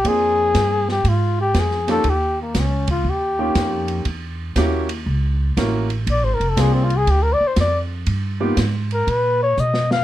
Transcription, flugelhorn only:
X:1
M:4/4
L:1/16
Q:"Swing" 1/4=120
K:Eb
V:1 name="Flugelhorn"
A6 G2 F2 G2 A2 =A2 | G2 B,2 _D2 F2 G8 | z16 | d c B =A _A C F A G B d c d2 z2 |
z6 ^A2 =B2 _d2 ^d2 f2 |]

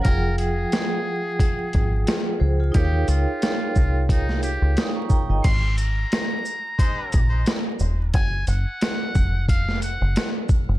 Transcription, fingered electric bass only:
X:1
M:4/4
L:1/16
Q:"Swing 16ths" 1/4=89
K:Ab
V:1 name="Fingered electric bass" clef=bass
F,,,4 z6 A,,,2 z2 D,,2 | E,,2 D,, z3 C,,4- C,, D,, z3 G,,, | A,,,4 z6 B,,,2 z2 E,,,2 | _G,,,2 G,,, z3 F,,,4- F,,, G,,, z3 G,,, |]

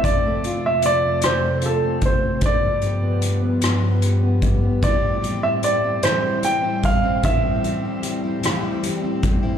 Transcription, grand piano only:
X:1
M:6/8
L:1/16
Q:3/8=50
K:Am
V:1 name="Grand piano"
d3 e d2 c2 A2 c2 | d4 z8 | d3 e d2 c2 g2 f2 | e4 z8 |]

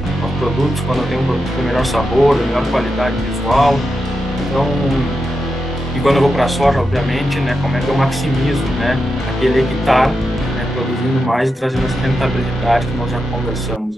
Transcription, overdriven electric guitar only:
X:1
M:4/4
L:1/8
Q:"Swing" 1/4=70
K:Ador
V:1 name="Overdriven electric guitar" clef=bass
[F,,^C,F,]2 [^E,,=C,^E,] [A,,=E,A,] [B,,,F,,B,,] [A,,E,A,]3 | [B,,,F,,B,,]3 [E,,B,,E,]3 [^E,,C,^E,] [B,,,F,,] | [F,,^C,F,]2 [^E,,=C,^E,] [A,,=E,A,] [B,,,F,,B,,] [A,,E,A,]3 | [B,,,F,,B,,F,D] z2 [B,,,F,,B,,F,D]4- [B,,,F,,B,,F,D] |]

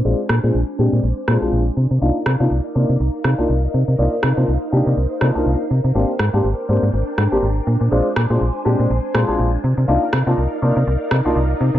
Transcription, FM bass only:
X:1
M:4/4
L:1/16
Q:"Swing 16ths" 1/4=122
K:Cm
V:1 name="FM bass" clef=bass
B,,, z B,, B,, B,,, z B,, B,, B,,, z B,, B,,, B,,, z C, C, | C,, z C, C, C,, z C, C, C,, z C, C,, C,, z C, C, | C,, z C, C, C,, z C, C, C,, z C, C,, C,, z C, C, | A,,, z A,, A,, A,,, z A,, A,, A,,, z A,, A,,, A,,, z B,, B,, |
B,,, z B,, B,, B,,, z B,, B,, B,,, z B,, B,,, B,,, z C, C, | C,, z C, C, C,, z C, C, C,, z C, C,, C,, z C, C, |]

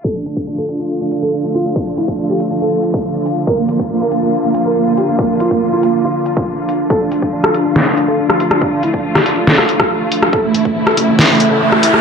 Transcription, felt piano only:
X:1
M:4/4
L:1/16
Q:1/4=140
K:Dm
V:1 name="Felt piano"
A D D z D A D D z D D A D D F D | D D E D D G D D A6- A z | B B, B, z B, B B, B, z B, z B B, B, G B, | B, B, F B, B, F B, B, F6- F z |
A D D z D A D D z D D A D D F D | D D E D D G D D A6- A z | A A, A, z A, A A, A, z A, A, A A, A, E A, |]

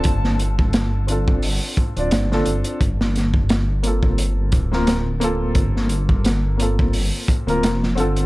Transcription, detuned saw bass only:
X:1
M:4/4
L:1/16
Q:"Swing 16ths" 1/4=87
K:Gm
V:1 name="Detuned saw bass" clef=bass
G,,,8 G,,, z2 D,,, G,,,2 G,,, z | G,,,8- G,,,2 D,,,6 | G,,,8 G,,, z2 D,,, F,,,2 G,,,2 |]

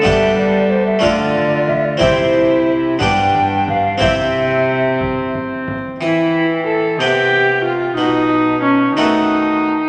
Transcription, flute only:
X:1
M:6/8
L:1/16
Q:3/8=61
K:Ephr
V:1 name="Flute"
e2 d2 c e d4 e d | c4 z2 g4 f2 | e6 z6 | g6 g6 |
a6 a6 |]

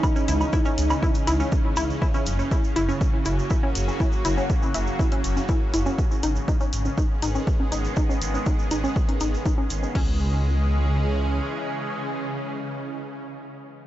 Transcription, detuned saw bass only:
X:1
M:4/4
L:1/8
Q:1/4=121
K:C#dor
V:1 name="Detuned saw bass" clef=bass
z C,, z C,, z C,, z C,, | z F,,, z F,,, z F,,, z F,,, | z F,,, z F,,, z F,,, z F,,, | z G,,, z G,,, z G,,, z G,,, |
z G,,, z G,,, z G,,, z G,,, | C,,6 z2 | z8 |]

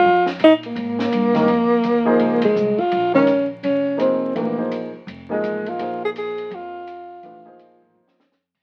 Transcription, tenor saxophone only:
X:1
M:4/4
L:1/8
Q:"Swing" 1/4=167
K:Bbdor
V:1 name="Tenor saxophone"
F z E B,4- B,- | B,4- B, A,2 F- | F D2 z D2 C2 | B,3 z2 A,2 F- |
F A A2 F4- | F6 z2 |]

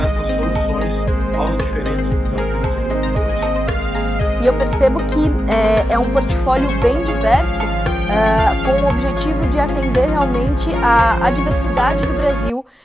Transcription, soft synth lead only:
X:1
M:4/4
L:1/8
Q:1/4=115
K:Ab
V:1 name="Soft synth lead"
e4 c3 z | z B c2 e2 f2 | e B3 z4 | z c d2 f2 g2 |
f d3 z4 | z B c d4- d |]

